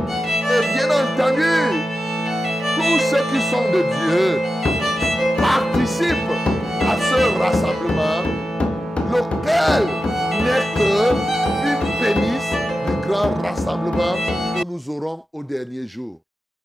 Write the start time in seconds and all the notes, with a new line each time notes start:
Already playing: A2 E3
0.08 F#5, frame drum
0.25 A2 E3 E5
0.43 D5
0.62 E5
0.79 C5
0.96 D5
1.16 C5
1.34 B4
1.71 A4
1.88 A4
2.26 F#5
2.44 E5
2.61 D5
2.81 E5
2.98 C5
3.18 D5
3.35 E5
3.53 C5
3.91 D5
4.09 C5
4.44 F#5
4.62 A2 E3 E5, frame drum
4.81 D5, frame drum
4.98 E5
5.02 frame drum
5.18 C5, frame drum
5.36 D5, frame drum
5.55 C5
5.73 B4, frame drum
5.92 frame drum
6.09 A4, frame drum
6.27 A4, frame drum
6.46 frame drum
6.62 F#5, frame drum
6.80 E5, frame drum
6.99 D5, frame drum
7.17 E5, frame drum
7.36 C5, frame drum
7.53 frame drum
7.64 C5
7.71 B4, frame drum
7.86 A4, frame drum
8.25 frame drum
8.60 frame drum
8.78 frame drum
8.97 A2 E3, frame drum
9.15 frame drum
9.31 frame drum
9.68 C5, frame drum
9.82 F#5
9.87 E5
10.03 F#5, frame drum
10.23 frame drum
10.31 E5
10.39 D5, frame drum
10.57 E5
10.75 E5, frame drum
10.95 F#5
11.10 F#5, frame drum
11.28 G5, frame drum
11.34 F#5
11.43 G5, frame drum
11.66 F#5
11.81 E5, frame drum
12.16 C5, frame drum
12.29 F#5
12.34 E5
12.51 D5, frame drum
12.69 C5, frame drum
12.87 frame drum
13.22 A2 E3, frame drum
13.41 frame drum
13.57 frame drum
13.93 C5, frame drum
14.11 E5
14.28 F#5, frame drum
14.45 frame drum
14.55 E5